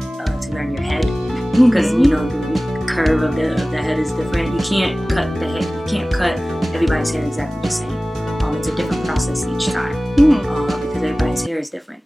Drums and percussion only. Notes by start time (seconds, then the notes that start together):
0.01 closed hi-hat
0.14 closed hi-hat
0.26 kick, closed hi-hat
0.39 closed hi-hat
0.52 high tom
0.77 mid tom
0.90 floor tom
1.03 kick, crash
1.15 closed hi-hat
1.28 closed hi-hat
1.41 closed hi-hat
1.53 snare
1.66 closed hi-hat
1.79 closed hi-hat
1.92 closed hi-hat
2.04 kick, closed hi-hat
2.17 closed hi-hat
2.30 closed hi-hat
2.42 closed hi-hat
2.55 snare
2.68 closed hi-hat
2.81 closed hi-hat
2.94 closed hi-hat
3.06 kick, closed hi-hat
3.19 closed hi-hat
3.32 closed hi-hat
3.45 closed hi-hat
3.57 snare
3.70 closed hi-hat
3.83 closed hi-hat
3.95 closed hi-hat
4.08 closed hi-hat
4.21 closed hi-hat
4.33 kick, closed hi-hat
4.46 closed hi-hat
4.59 snare
4.72 closed hi-hat
4.84 closed hi-hat
4.98 closed hi-hat
5.10 kick, closed hi-hat
5.22 closed hi-hat
5.35 closed hi-hat
5.48 closed hi-hat
5.61 snare
5.73 closed hi-hat
5.86 closed hi-hat
5.99 closed hi-hat
6.11 kick, closed hi-hat
6.24 closed hi-hat
6.37 closed hi-hat
6.49 closed hi-hat
6.62 snare
6.75 closed hi-hat
6.87 kick, closed hi-hat
7.01 closed hi-hat
7.13 closed hi-hat
7.25 closed hi-hat
7.38 closed hi-hat
7.51 closed hi-hat
7.64 snare
7.76 closed hi-hat
7.89 closed hi-hat
8.02 closed hi-hat
8.15 closed hi-hat
8.27 closed hi-hat
8.40 kick, closed hi-hat
8.52 closed hi-hat
8.65 snare
8.78 snare
8.91 snare
9.03 snare
9.16 kick, closed hi-hat
9.29 closed hi-hat
9.42 closed hi-hat
9.55 closed hi-hat
9.67 snare
9.80 closed hi-hat
9.93 closed hi-hat
10.05 closed hi-hat
10.18 kick, closed hi-hat
10.31 closed hi-hat
10.43 closed hi-hat
10.56 closed hi-hat
10.69 snare
10.81 closed hi-hat
10.94 closed hi-hat
11.07 closed hi-hat
11.19 kick, closed hi-hat
11.32 closed hi-hat